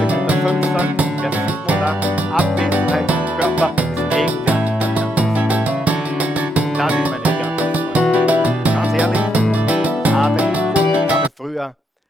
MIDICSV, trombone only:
0, 0, Header, 1, 2, 480
1, 0, Start_track
1, 0, Key_signature, 2, "major"
1, 0, Tempo, 697674
1, 205, Time_signature, 4, 2, 24, 8
1, 7760, End_track
2, 0, Start_track
2, 0, Title_t, "Trombone"
2, 0, Program_c, 0, 57
2, 0, Note_on_c, 0, 55, 81
2, 63, Note_on_c, 0, 54, 85
2, 73, Note_off_c, 0, 55, 0
2, 791, Note_off_c, 0, 54, 0
2, 1643, Note_on_c, 0, 61, 83
2, 1864, Note_off_c, 0, 61, 0
2, 1878, Note_on_c, 0, 59, 93
2, 2101, Note_off_c, 0, 59, 0
2, 5473, Note_on_c, 0, 66, 110
2, 5694, Note_off_c, 0, 66, 0
2, 5698, Note_on_c, 0, 64, 107
2, 5848, Note_off_c, 0, 64, 0
2, 6176, Note_on_c, 0, 59, 90
2, 6286, Note_on_c, 0, 56, 95
2, 6296, Note_off_c, 0, 59, 0
2, 6430, Note_on_c, 0, 57, 96
2, 6440, Note_off_c, 0, 56, 0
2, 6562, Note_on_c, 0, 50, 68
2, 6572, Note_off_c, 0, 57, 0
2, 6666, Note_on_c, 0, 55, 92
2, 6677, Note_off_c, 0, 50, 0
2, 6771, Note_on_c, 0, 59, 83
2, 6781, Note_off_c, 0, 55, 0
2, 6910, Note_on_c, 0, 61, 89
2, 6921, Note_off_c, 0, 59, 0
2, 7039, Note_on_c, 0, 62, 90
2, 7049, Note_off_c, 0, 61, 0
2, 7143, Note_on_c, 0, 64, 92
2, 7153, Note_off_c, 0, 62, 0
2, 7252, Note_on_c, 0, 66, 94
2, 7262, Note_off_c, 0, 64, 0
2, 7386, Note_off_c, 0, 66, 0
2, 7390, Note_on_c, 0, 67, 106
2, 7538, Note_off_c, 0, 67, 0
2, 7760, End_track
0, 0, End_of_file